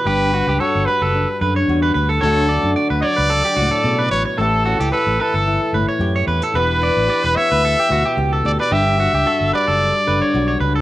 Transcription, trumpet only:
X:1
M:4/4
L:1/16
Q:"Swing 16ths" 1/4=111
K:Glyd
V:1 name="Trumpet"
B4 c2 B4 z6 | A4 z2 d8 c2 | A4 B2 A4 z6 | B6 e6 z2 d d |
e6 d8 z2 |]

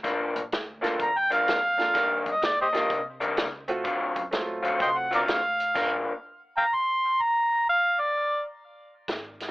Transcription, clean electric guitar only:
X:1
M:4/4
L:1/8
Q:"Swing" 1/4=126
K:Gm
V:1 name="Clean electric guitar" clef=bass
[G,,F,B,D] z2 [G,,F,B,D] z [G,,F,B,D] z2 | [E,G,B,D] z2 [E,G,B,D] z [E,G,B,D] z2 | [D,^F,C^E] z2 [D,F,CE] z [D,F,CE] z2 | [G,,F,B,D] z6 z |
z8 |]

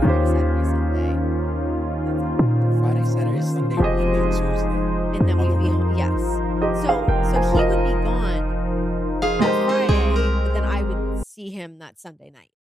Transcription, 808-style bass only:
X:1
M:4/4
L:1/16
Q:"Swing 16ths" 1/4=64
K:Fm
V:1 name="808-style bass" clef=bass
E,,8- E,,2 B,,4 E, B,, | F,,,6 F,,4 A,,,4 F,,,2 | F,,,8 z2 C,,4 G,,,2 |]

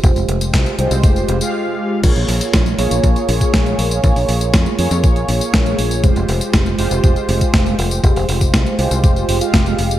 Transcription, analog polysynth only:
X:1
M:4/4
L:1/16
Q:1/4=120
K:Bbdor
V:1 name="Analog polysynth"
[A,FGc]6 [A,FGc]4- [A,FGc] [A,FGf]4- [A,FGf] | [B,FAd]6 [B,FAd]8- [B,FAd]2 | [B,FAd]6 [B,FAd]8- [B,FAd]2 | [A,FGc]6 [A,FGc]8- [A,FGc]2 |
[A,FGc]6 [A,FGc]4- [A,FGc] [A,FGf]4- [A,FGf] |]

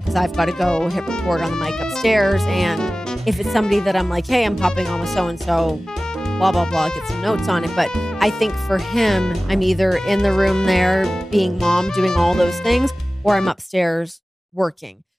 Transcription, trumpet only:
X:1
M:4/4
L:1/8
Q:"Swing" 1/4=213
K:Dm
V:1 name="Trumpet"
z2 d c _d E G B | A c d _e =e c z G | _A3 _G F =B, z2 | [K:Gmix] B A G E2 z3 |
^c =c ^A ^G2 z3 | z _A _B A3 B c- | c A _B G3 ^A =B- | B G _B G3 B =B- |
B2 z4 B2 | c c B3 A2 z | z2 c2 d d c2- | [K:Cmix] c c2 z3 d2 |]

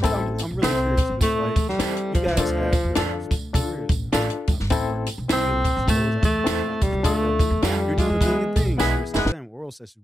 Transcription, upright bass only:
X:1
M:4/4
L:1/16
Q:"Swing" 1/4=103
K:Am
V:1 name="Upright bass" clef=bass
A,,,3 B,,, C,,3 A,,, A,,2 E,,2 E,, z B,,, C,, | D,,3 E,, F,,2 D,,2 D,2 A,,,2 A,,, z F,,, G,,, | A,,,3 B,,, C,,3 A,,, A,,2 E,,2 E,, z B,,, C,, | D,,3 E,, F,,3 E,, E,2 B,,,2 B,,, z F,,, ^G,,, |]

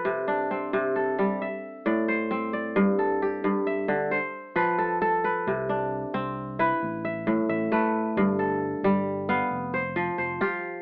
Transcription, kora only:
X:1
M:12/8
L:1/8
Q:3/8=89
K:C
V:1 name="Kora"
B D C2 A2 e2 d c2 d- | d A G2 e2 c2 B A2 B- | B D3 z B2 e2 e B2- | B A3 z f2 c2 c G2 |]
V:2 name="Kora" clef=bass
C,2 z C,2 G, z2 A,,2 C2 | G,,2 z G,,2 D, z2 F,2 A2 | C,2 z C2 E z2 A,,2 A,2 | G,,2 z G,2 B, z2 F,2 F2 |]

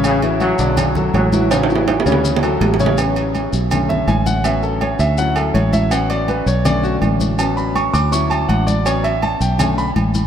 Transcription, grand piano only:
X:1
M:4/4
L:1/8
Q:1/4=163
K:A
V:1 name="Grand piano"
[C,Cc] [E,EF]2 [D,Dd]2 [F,FA]2 [E,EF] | [C,Cc] [E,EF]2 [C,Cc]2 [F,FA]2 [C,Cc] | z4 z e g f | e A c e f A c e |
f d B c d F z2 | a b c' d' c' a f d | c e a =g ^g b z2 |]
V:2 name="Grand piano"
z8 | z8 | [F,B,C]3 z [D,A,C]4 | [F,B,C]4 [F,CE]4 |
[F,B,C]3 z [D,A,C]4 | [F,B,C]4 [F,CE]3 z | [F,B,C] z3 [D,A,C] z3 |]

